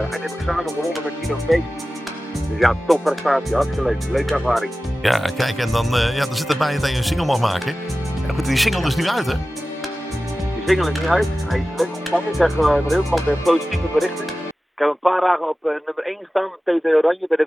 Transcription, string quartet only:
Already playing: F3 A3 C4 G4
0.40 D#3 A#3 D4
2.62 F3 A3 C4
4.83 D3 G3
7.06 F3 A3 G4
9.28 D#3 A#3 D4
11.51 D#3 A3 C4 F4

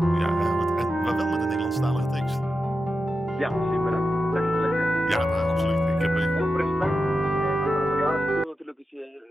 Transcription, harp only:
0.02 F2
0.24 G3
0.45 F4
0.67 G3
0.89 A3
1.11 G3
1.32 A4
1.54 F4
1.75 C3
1.98 G3
2.21 F4
2.42 G3
2.63 A3
2.86 G3
3.07 A4
3.28 F4
3.50 A1
3.70 B3
3.91 E4
4.12 B3
4.32 C#4
4.53 B3
4.74 A4
4.95 E4
5.17 E2
5.38 B3
5.60 E4
5.80 B3
6.00 C#4
6.22 B3
6.40 A4
6.61 E4
6.82 G1
7.03 B3
7.23 G4
7.45 B3
7.65 C#4
7.86 B3
8.07 A4
8.28 G4

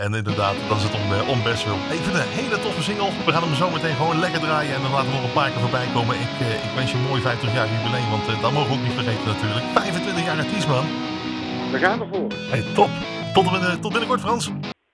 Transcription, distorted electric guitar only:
0.29 E3 G#3 B3 E4 G#4
0.47 E3 G#3 B3 E4 G#4
0.65 E3 G#3 B3 E4 G#4
0.84 E3 G#3 B3 E4 G#4
1.00 E3 G#3 B3 E4 G#4
1.19 E3 G#3 B3 E4 G#4
1.38 E3 G#3 B3 E4 G#4
1.56 E3 G#3 B3 E4 G#4
1.74 E3 G#3 B3 E4 G#4
1.92 E3 G#3 B3 E4 G#4
2.09 E3 G#3 B3 E4 G#4
2.27 E3 G#3 B3 E4 G#4
2.45 E3 G#3 B3 E4 G#4
2.63 E3 G#3 B3 E4 G#4
2.82 E3 G#3 B3 E4 G#4
3.00 E3 G#3 B3 E4 G#4
3.18 B2 D#3 F#3 B3 D#4
3.36 B2 D#3 F#3 B3 D#4
3.53 B2 D#3 F#3 B3 D#4
3.72 B2 D#3 F#3 B3 D#4
3.89 B2 D#3 F#3 B3 D#4
4.08 B2 D#3 F#3 B3 D#4
4.26 B2 D#3 F#3 B3 D#4
4.44 B2 D#3 F#3 B3 D#4
4.61 B2 D#3 F#3 B3 D#4
4.80 B2 D#3 F#3 B3 D#4
4.97 B2 D#3 F#3 B3 D#4
5.15 B2 D#3 F#3 B3 D#4
5.34 B2 D#3 F#3 B3 D#4
5.52 B2 D#3 F#3 B3 D#4
5.69 B2 D#3 F#3 B3 D#4
5.87 B2 D#3 F#3 B3 D#4
6.05 C#3 G#3 C#4 E4
6.22 C#3 G#3 C#4 E4
6.40 C#3 G#3 C#4 E4
6.59 C#3 G#3 C#4 E4
6.75 C#3 G#3 C#4 E4
6.93 C#3 G#3 C#4 E4
7.12 C#3 G#3 C#4 E4
7.29 C#3 G#3 C#4 E4
7.47 C#3 G#3 C#4 E4
7.66 C#3 G#3 C#4 E4
7.84 C#3 G#3 C#4 E4
8.00 C#3 G#3 C#4 E4
8.19 C#3 G#3 C#4 E4
8.37 C#3 G#3 C#4 E4
8.54 C#3 G#3 C#4 E4
8.72 B2 D#3 F#3 B3 D#4
8.89 B2 D#3 F#3 B3 D#4
9.09 B2 D#3 F#3 B3 D#4
9.26 B2 D#3 F#3 B3 D#4
9.44 B2 D#3 F#3 B3 D#4
9.62 B2 D#3 F#3 B3 D#4
9.81 B2 D#3 F#3 B3 D#4
9.97 B2 D#3 F#3 B3 D#4
10.15 B2 D#3 F#3 B3 D#4
10.34 B2 D#3 F#3 B3 D#4
10.52 B2 D#3 F#3 B3 D#4
10.70 B2 D#3 F#3 B3 D#4
10.89 B2 D#3 F#3 B3 D#4
11.06 B2 D#3 F#3 B3 D#4
11.24 B2 D#3 F#3 B3 D#4
11.41 B2 D#3 F#3 B3 D#4
11.59 B2 D#3 F#3 B3 D#4
11.78 E3 G#3 B3
11.95 E3 G#3
12.13 E3 G#3
12.32 E3 G#3
12.48 E3 G#3
12.67 E3 G#3
12.83 E3 G#3
13.01 A2 E3 A3
13.18 A2 E3
13.37 A2 E3
13.55 A2 E3
13.74 A2 E3
13.90 G2 D3 G3
14.11 G2 D3
14.28 G2 D3
14.46 G2 D3
14.63 E3 G#3 B3

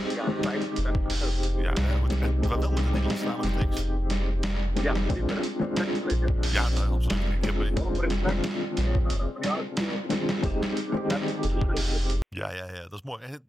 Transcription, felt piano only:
Already playing: G#3 C4 D#4 G4
0.27 G#3 C4 D#4
0.32 G4
2.10 G#3 C4 D#4 G4
2.42 G#3 C4 D#4 G4
2.93 G#3 C4 D#4
2.97 G4
4.75 G#3 C4 D#4 G4
5.09 G#3 C4 D4 F4
5.59 G#3 C4 D4
5.64 F4
7.43 G#3 C4 D4 F4
7.76 G#3 C4 D4 F4
8.26 G#3 C4 D4
8.31 F4
10.09 G#3 C4 D4 F4
10.42 G#3 C4 D#4 G4
10.92 G#3 C4 D#4
10.97 G4

